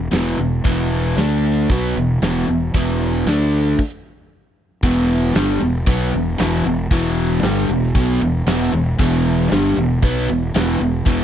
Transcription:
Already playing: fingered electric bass E1
0.12 fingered electric bass E1, overdriven electric guitar E2 B2 E3, snare, closed hi-hat
0.39 fingered electric bass E1, overdriven electric guitar E2 B2, closed hi-hat
0.64 fingered electric bass E1, overdriven electric guitar E2 B2 E3, kick, closed hi-hat
0.92 snare, closed hi-hat
1.17 fingered electric bass D2, overdriven electric guitar D3 A3 D4, snare, closed hi-hat
1.44 closed hi-hat
1.70 fingered electric bass B1, overdriven electric guitar B2 F#3 B3, kick, closed hi-hat
1.95 fingered electric bass E1, overdriven electric guitar E2 B2, closed hi-hat
2.22 fingered electric bass E1, overdriven electric guitar E2 B2 E3, snare, closed hi-hat
2.48 fingered electric bass E1, overdriven electric guitar E2 B2, closed hi-hat
2.74 fingered electric bass E1, overdriven electric guitar E2 B2 E3, kick, closed hi-hat
3.01 snare, closed hi-hat
3.26 fingered electric bass D2, overdriven electric guitar D3 A3 D4, snare, closed hi-hat
3.52 closed hi-hat
3.79 kick, crash
4.83 fingered electric bass E1, overdriven electric guitar E2 B2 E3, kick, open hi-hat
5.09 open hi-hat
5.35 fingered electric bass G1, overdriven electric guitar G2 D3 G3, snare, open hi-hat
5.61 fingered electric bass E1, overdriven electric guitar E2 B2, open hi-hat
5.87 fingered electric bass B1, overdriven electric guitar B2 F#3 B3, kick, open hi-hat
6.13 fingered electric bass E1, overdriven electric guitar E2 B2, open hi-hat
6.38 fingered electric bass E1, overdriven electric guitar E2 B2 E3, snare, open hi-hat
6.65 fingered electric bass E1, overdriven electric guitar E2 B2, open hi-hat
6.91 fingered electric bass E1, overdriven electric guitar E2 B2 E3, kick, open hi-hat
7.17 open hi-hat
7.43 fingered electric bass G1, overdriven electric guitar G2 D3 G3, snare, open hi-hat
7.69 fingered electric bass E1, overdriven electric guitar E2 B2, open hi-hat
7.83 snare
7.95 fingered electric bass B1, overdriven electric guitar B2 F#3 B3, kick, open hi-hat
8.21 fingered electric bass E1, overdriven electric guitar E2 B2, open hi-hat
8.47 fingered electric bass E1, overdriven electric guitar E2 B2 E3, snare, open hi-hat
8.73 fingered electric bass E1, overdriven electric guitar E2 B2, open hi-hat
8.99 fingered electric bass E1, overdriven electric guitar E2 B2 E3, kick, crash
9.25 open hi-hat
9.51 fingered electric bass G1, overdriven electric guitar G2 D3 G3, snare, open hi-hat
9.77 fingered electric bass E1, overdriven electric guitar E2 B2, open hi-hat
10.02 fingered electric bass B1, overdriven electric guitar B2 F#3 B3, kick, open hi-hat
10.29 fingered electric bass E1, overdriven electric guitar E2 B2, open hi-hat
10.55 fingered electric bass E1, overdriven electric guitar E2 B2 E3, snare, open hi-hat
10.80 fingered electric bass E1, overdriven electric guitar E2 B2, open hi-hat
11.06 fingered electric bass E1, overdriven electric guitar E2 B2 E3, kick, open hi-hat

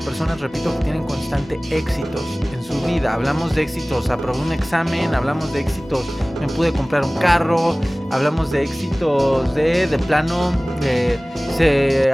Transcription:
Already playing: reed electric piano F3 A3 B3 E4, string section B4 B5
0.00 open hi-hat, tambourine
0.14 fingered electric bass G2, closed hi-hat, tambourine
0.26 kick, snare, closed hi-hat, tambourine
0.53 fingered electric bass A1, reed electric piano F3 A3 B3 E4, open hi-hat, tambourine
0.66 fingered electric bass A1, reed electric piano F3 A3 B3 E4, closed hi-hat, tambourine
0.81 kick, closed hi-hat, tambourine
1.08 fingered electric bass D2, open hi-hat, tambourine
1.22 fingered electric bass A1, closed hi-hat, tambourine
1.35 kick, snare, closed hi-hat, tambourine
1.49 fingered electric bass B1
1.63 open hi-hat, tambourine
1.76 fingered electric bass D2, closed hi-hat, tambourine, cowbell
1.88 fingered electric bass D2, reed electric piano F3 A3 B3 E4, kick, closed hi-hat, tambourine
2.02 snare, cowbell
2.16 open hi-hat, tambourine, cowbell
2.30 fingered electric bass G2, closed hi-hat, tambourine
2.42 kick, snare, closed hi-hat, tambourine
2.69 fingered electric bass A1, reed electric piano F3 A3 B3 E4, open hi-hat, tambourine
2.83 fingered electric bass A1, reed electric piano F3 A3 B3 E4, closed hi-hat, tambourine
2.97 kick, closed hi-hat, tambourine
3.24 fingered electric bass D2, open hi-hat, tambourine
3.38 fingered electric bass A1, closed hi-hat, tambourine
3.51 kick, snare, closed hi-hat, tambourine
3.65 fingered electric bass B1
3.78 open hi-hat, tambourine
3.92 fingered electric bass D2, closed hi-hat, tambourine, cowbell
4.04 fingered electric bass A1, reed electric piano G3 B3 C#4 E4, kick, closed hi-hat
4.19 cowbell
4.33 open hi-hat, tambourine
4.46 fingered electric bass C#2, closed hi-hat, tambourine
4.59 kick, snare, closed hi-hat, tambourine
4.86 fingered electric bass E2, reed electric piano G3 B3 C#4 E4, open hi-hat, tambourine
4.99 fingered electric bass A2, reed electric piano G3 B3 C#4 E4, closed hi-hat, tambourine
5.13 kick, closed hi-hat, tambourine
5.40 fingered electric bass A1, open hi-hat, tambourine
5.54 fingered electric bass E2, closed hi-hat, tambourine
5.67 kick, snare, closed hi-hat, tambourine
5.81 fingered electric bass G1
5.94 open hi-hat, tambourine
6.08 fingered electric bass A1, closed hi-hat, tambourine, cowbell
6.20 fingered electric bass A1, reed electric piano G3 B3 C#4 E4, kick, closed hi-hat, tambourine
6.34 snare, cowbell
6.48 open hi-hat, tambourine, cowbell
6.62 fingered electric bass C#2, closed hi-hat, tambourine
6.74 kick, snare, closed hi-hat, tambourine
7.02 fingered electric bass E2, reed electric piano G3 B3 C#4 E4, open hi-hat, tambourine
7.16 fingered electric bass A2, reed electric piano G3 B3 C#4 E4, closed hi-hat, tambourine
7.29 kick, closed hi-hat, tambourine
7.57 open hi-hat, tambourine
7.70 fingered electric bass G2, reed electric piano G3 B3 C#4 A4, closed hi-hat, tambourine
7.83 kick, snare, closed hi-hat, tambourine
8.11 open hi-hat, tambourine
8.23 closed hi-hat, tambourine, cowbell
8.37 fingered electric bass D2, reed electric piano F3 A3 B3 E4, string section B4 B5, kick, closed hi-hat, tambourine
8.51 cowbell
8.65 open hi-hat, tambourine
8.79 fingered electric bass G2, closed hi-hat, tambourine
8.91 trumpet section B4, kick, snare, closed hi-hat, tambourine
9.18 fingered electric bass A1, reed electric piano F3 A3 B3 E4, open hi-hat, tambourine
9.31 fingered electric bass A1, reed electric piano F3 A3 B3 E4, closed hi-hat, tambourine
9.46 trumpet section D5, kick, closed hi-hat, tambourine
9.73 fingered electric bass D2, open hi-hat, tambourine
9.87 fingered electric bass A1, closed hi-hat, tambourine
9.99 trumpet section E5, kick, snare, closed hi-hat, tambourine
10.14 fingered electric bass B1
10.27 open hi-hat, tambourine
10.41 fingered electric bass D2, closed hi-hat, tambourine, cowbell
10.53 fingered electric bass D2, reed electric piano E3 F3 A3 B3, trumpet section F5, kick, closed hi-hat, tambourine
10.68 snare, cowbell
10.81 open hi-hat, tambourine, cowbell
10.95 fingered electric bass G2, closed hi-hat, tambourine
11.08 kick, snare, closed hi-hat
11.35 fingered electric bass A1, reed electric piano F3 A3 B3 E4, open hi-hat, tambourine
11.48 fingered electric bass A1, reed electric piano E3 F3 A3 B3, closed hi-hat, tambourine
11.62 kick, closed hi-hat, tambourine
11.89 fingered electric bass D2, open hi-hat, tambourine

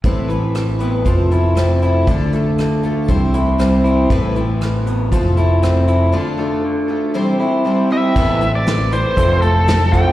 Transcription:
0.04 fingered electric bass A1, twelve-string acoustic guitar A2 E3 A3 C4 E4 B4, kick, closed hi-hat
0.28 clean electric guitar E3, twelve-string acoustic guitar A3 C4 E4 B4, closed hi-hat
0.55 clean electric guitar E3, cross-stick, closed hi-hat
0.79 twelve-string acoustic guitar A3 C4 E4 B4, clean electric guitar B3, closed hi-hat
1.05 fingered electric bass F1, twelve-string acoustic guitar F3 A3 C4 E4 A4, kick, closed hi-hat
1.31 twelve-string acoustic guitar C4 E4 A4, closed hi-hat
1.55 twelve-string acoustic guitar A3 C4 E4 A4, cross-stick, closed hi-hat
1.82 twelve-string acoustic guitar C4 E4 A4, closed hi-hat
2.07 fingered electric bass D2, twelve-string acoustic guitar D3 A3 D4 F4 A4, kick, closed hi-hat
2.32 clean electric guitar A3, twelve-string acoustic guitar D4 F4 A4, closed hi-hat
2.58 clean electric guitar D3, cross-stick, closed hi-hat
2.83 clean electric guitar A3, twelve-string acoustic guitar D4 F4 A4, closed hi-hat
3.08 fingered electric bass C2, twelve-string acoustic guitar C3 E3 G3 C4 E4 C5, kick, closed hi-hat
3.33 twelve-string acoustic guitar G3 C4 E4 C5, closed hi-hat
3.58 twelve-string acoustic guitar G3 C4 E4 C5, cross-stick, closed hi-hat
3.84 twelve-string acoustic guitar G3 C4 E4 C5, closed hi-hat
4.10 fingered electric bass A1, twelve-string acoustic guitar A2 E3 A3 C4 E4 B4, kick, closed hi-hat
4.35 clean electric guitar E3, twelve-string acoustic guitar A3 C4 E4 B4, closed hi-hat
4.61 clean electric guitar E3, cross-stick, closed hi-hat
4.86 clean electric guitar B3, closed hi-hat
5.12 fingered electric bass F1, twelve-string acoustic guitar F3 A3 C4 E4 A4, kick, closed hi-hat
5.37 twelve-string acoustic guitar C4 E4 A4, closed hi-hat
5.62 twelve-string acoustic guitar A3 C4 E4 A4, cross-stick, closed hi-hat
5.88 twelve-string acoustic guitar C4 E4 A4, closed hi-hat
6.12 twelve-string acoustic guitar D3 A3 D4 F4 A4
6.38 clean electric guitar A3, twelve-string acoustic guitar D4 F4 A4
6.64 clean electric guitar D3
6.88 clean electric guitar A3, twelve-string acoustic guitar D4 F4 A4
7.14 twelve-string acoustic guitar C3 E3 G3 C4 E4 C5
7.39 twelve-string acoustic guitar G3 C4 E4 C5
7.65 twelve-string acoustic guitar G3 C4 E4 C5
7.90 twelve-string acoustic guitar G3 C4 E4 C5, lead electric guitar E5
8.15 fingered electric bass A1, twelve-string acoustic guitar A2 E3 A3 C4 A4 B4, clean electric guitar B3, kick, crash
8.41 clean electric guitar A2 E3, twelve-string acoustic guitar A3 C4 A4 B4, closed hi-hat
8.55 lead electric guitar D5
8.66 clean electric guitar A2 E3, twelve-string acoustic guitar A3 C4 A4 B4, snare, closed hi-hat
8.91 clean electric guitar A2 E3, twelve-string acoustic guitar A3 C4 A4 B4, lead electric guitar C5, closed hi-hat
9.16 fingered electric bass F1, twelve-string acoustic guitar F3 A3 C4 E4 A4, kick, closed hi-hat
9.42 clean electric guitar F3 A3, lead electric guitar A4, closed hi-hat
9.66 clean electric guitar F3, twelve-string acoustic guitar A3 C4 E4 A4, snare, closed hi-hat
9.92 clean electric guitar F3 A3 C4, lead electric guitar G5, kick, closed hi-hat

